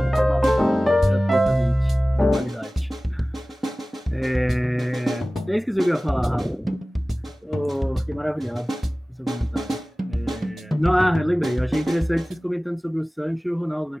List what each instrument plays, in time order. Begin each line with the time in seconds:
Already playing: upright bass C2, grand piano C5 F5
0.13 grand piano D#5, closed hi-hat
0.18 grand piano C5
0.43 grand piano C5, snare, ride
0.47 grand piano A4
0.57 upright bass F2, grand piano G3 A3 C4 D#4
0.86 grand piano A#4 D5
1.02 upright bass G2, closed hi-hat
1.29 grand piano C5 E5, open hi-hat
1.46 upright bass C2, kick, open hi-hat
1.89 closed hi-hat
2.19 grand piano F2 G3 A3 C4 D4
2.32 snare
2.48 snare
2.62 snare
2.76 kick, hi-hat pedal
2.90 snare
3.05 kick
3.19 kick
3.34 snare
3.49 snare
3.63 snare, hi-hat pedal
3.79 snare
3.93 snare
4.06 kick
4.22 snare
4.35 kick
4.49 kick, hi-hat pedal
4.64 mid tom
4.78 snare
4.93 snare
5.06 snare
5.21 floor tom
5.36 floor tom, hi-hat pedal
5.79 snare
5.94 snare
6.08 kick
6.23 kick, hi-hat pedal
6.38 snare
6.67 high tom
6.81 high tom
6.95 kick
7.09 kick, hi-hat pedal
7.24 snare
7.53 floor tom
7.68 snare
7.82 kick
7.96 kick, hi-hat pedal
8.12 floor tom
8.40 snare
8.55 snare
8.69 snare
8.83 kick, hi-hat pedal
9.27 snare
9.41 kick
9.56 snare
9.70 snare, hi-hat pedal
9.99 high tom
10.13 kick
10.27 snare
10.42 high tom
10.57 hi-hat pedal
10.71 mid tom
10.86 kick
11.00 floor tom
11.15 floor tom
11.43 snare, hi-hat pedal
11.58 kick
11.72 snare
11.87 snare
12.01 kick
12.16 snare
12.30 hi-hat pedal, high tom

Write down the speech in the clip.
informação gratuitamente de qualidade. É... Até esqueci o que eu ia falar, Rafa. Oh, fiquei maravilhado com o seu comentário. É... Não, ah, eu lembrei. Eu achei interessante vocês comentando sobre o Sancho e o Ronaldo, né?